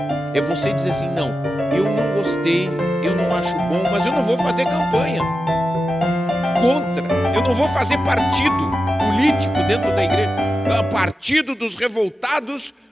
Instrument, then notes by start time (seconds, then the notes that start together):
grand piano
Already playing: G5
0.09 D3 D5 F5
0.36 D3 A#4 D5
0.51 D5 F5
0.62 C#3 C#5 E5
0.89 C#3 E5 G5
1.17 C#3 D5 F5
1.44 C#3 A#4 D5
1.59 C#5 E5
1.71 D3 A4 D5
1.85 C5 E5
1.97 D3 A#4 D5
2.25 D3 F4 A#4
2.53 D3
2.66 F4 A4
2.79 F3 A4 C5
3.05 F3 A#4 D5
3.18 C5 E5
3.30 F3 C5 F5
3.45 F5 A5
3.58 F3 E5 G5
3.73 C5 E5
3.85 F3 C5 F5
4.00 F5 A5
4.12 F3 E5 G5
4.39 F3 F5 A5
4.66 F3 D5 F5
4.80 F5 A5
4.93 E3 E5 G5
5.20 E3 A5 C6
5.47 E3 E5 A5
5.75 E3
5.88 E5 G5
6.01 F3 C5 F5
6.29 F3 D5 F5
6.43 E5 G5
6.55 F3 C5 F5
6.84 F3
7.09 F#2 A4 D5
7.24 E5 G5
7.36 F#2 G5 B5
7.63 F#2 F#5 A5
7.91 F#2 G5 B5
8.06 E5 G5
8.18 F#2 F#5 A5
8.33 G5 B5
8.46 F#2 A5 C#6
8.72 F#2 G5 B5
8.87 E5 G5
9.00 F#2 F#5 A5
9.27 G2 E5 G5
9.55 G2 D5 F#5
9.83 G2 B4 E5
9.98 E5 G5
10.10 G2 D5 F#5
10.38 G2 E5 G5
10.65 G2 C#5 E5
10.93 G2